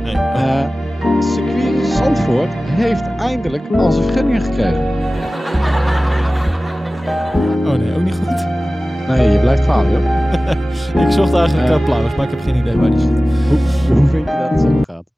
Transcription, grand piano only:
Already playing: G#3 C4 D4 G4 F5
0.15 D5 G5
1.01 G3 A#3 D4 A#5
1.06 F4
1.64 C4 D#4 G4
1.91 G5
1.95 D5
2.83 F5
3.70 G#3 A#3 E5
3.77 C#4 E4 A#4
4.64 F#5
4.69 A#4
7.07 D#5 G5
7.33 F3 G#3 C4
7.39 D#4
8.28 F5
9.19 G#4 D#5
9.75 G#3
9.79 F4
10.06 G5
10.95 F3 G#3 C4 D4 F5 G#5
12.74 F3 A#3 B3
12.79 D#4
14.27 D#5 G5
14.51 D#3 G3
14.58 D3 A#3

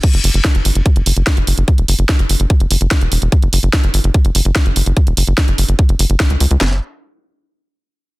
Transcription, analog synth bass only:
0.14 F#1
0.24 F#1
0.34 F#1
0.55 F#1
0.65 G1
0.75 F#1
0.96 F#1
1.06 F#1
1.16 F#1
1.37 F#1
1.47 F#1
1.58 F#1
1.78 E1
1.88 F#1
1.99 F#1
2.19 F#1
2.30 F#1
2.40 F#1
2.60 F#1
2.71 F#1
2.81 F#1
3.01 E1
3.12 E1
3.22 E1
3.42 F#1
3.53 F#1
3.63 F#1
3.84 F#1
3.94 G1
4.04 F#1
4.25 F#1
4.35 F#1
4.45 F#1
4.66 F#1
4.76 F#1
4.86 F#1
5.07 E1
5.17 F#1
5.27 F#1
5.48 F#1
5.58 F#1
5.69 F#1
5.89 F#1
5.99 F#1
6.10 F#1
6.30 C#2
6.40 C#2
6.51 C#2
6.61 F#1

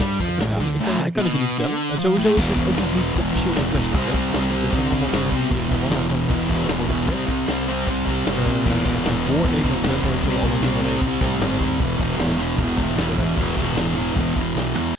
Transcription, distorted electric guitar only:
0.00 G3
0.20 F3
0.40 A2
0.60 D3
0.80 A2
0.98 muted distorted electric guitar stroke
1.19 B2
1.59 D3
1.99 F3
2.18 A2
2.36 E2 B2
2.40 E3
2.56 E3
2.60 B2
2.75 E2 B2
2.81 E3
2.94 B2 E3
2.99 E2
3.14 E2 B2
3.19 E3
3.34 E3
3.39 B2
3.54 E2 B2
3.59 E3
3.72 E3
3.77 B2
3.93 C3 G3
3.97 C4
4.13 C4
4.18 G3
4.33 C3 G3
4.39 C4
4.51 G3 C4
4.56 C3
4.71 C3 G3
4.75 C4
4.91 C4
4.97 G3
5.09 C3 G3
5.14 C4
5.31 C4
5.36 G3
5.50 E2 B2
5.55 E3
5.71 E3
5.76 B2
5.90 E2 B2
5.94 E3
6.08 B2 E3
6.13 E2
6.28 E2 B2
6.33 E3
6.50 E3
6.54 B2
6.66 E2 B2
6.72 E3
6.88 E3
6.93 B2
7.07 C3 G3
7.12 C4
7.27 C4
7.32 G3
7.47 C3 G3
7.51 C4
7.68 G3 C4
7.73 C3
7.87 C3 G3
7.91 C4
8.06 C4
8.11 G3
8.26 C3 G3
8.30 C4
8.46 C4
8.51 G3
8.65 E2 B2
8.70 E3
8.85 E3
8.90 B2
9.05 E2 B2
9.10 E3
9.25 B2 E3
9.31 E2
9.46 E2 B2
9.50 E3
9.63 E3
9.69 B2
9.83 E2 B2
9.88 E3
10.03 E3
10.09 B2
10.26 C3 G3
10.30 C4
10.45 C4
10.49 G3
10.63 C3 G3
10.68 C4
10.81 G3 C4
10.86 C3
11.02 C3 G3
11.07 C4
11.21 C4
11.26 G3
11.41 C3 G3
11.45 C4
11.60 C4
11.64 G3
11.79 E2 B2
11.84 E3
11.98 E3
12.02 B2
12.18 E2 B2
12.22 E3
12.38 B2 E3
12.43 E2
12.58 E2 B2
12.63 E3
12.78 E3
12.83 B2
12.97 E2 B2
13.01 E3
13.17 B2 E3
13.37 E2 B2
13.42 E3
13.57 E3
13.62 B2
13.77 E2 B2
13.81 E3
13.96 B2 E3
14.01 E2
14.16 E2 B2
14.20 E3
14.36 E3
14.42 B2
14.57 E2 B2
14.62 E3
14.77 E3
14.82 B2

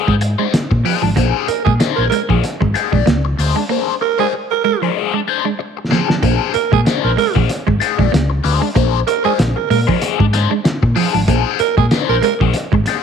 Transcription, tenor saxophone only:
1.48 A#4
1.65 G#4
1.96 A#4
2.10 A#4
4.01 A#4
4.20 G#4
4.51 A#4
4.64 A#4
6.54 A#4
6.73 G#4
7.04 A#4
7.18 A#4
9.07 A#4
9.25 G#4
9.56 A#4
9.70 A#4
11.60 A#4
11.78 G#4
12.09 A#4
12.24 A#4

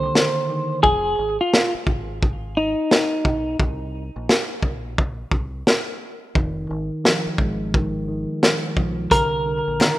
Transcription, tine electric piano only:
Already playing: D3 D#3 A#3
0.50 D#3
6.36 D#3
6.69 D#3
7.04 F3
7.39 G#3
7.73 D#3
8.08 D#3
8.76 F3
9.11 D3
9.46 D3
9.79 D#3

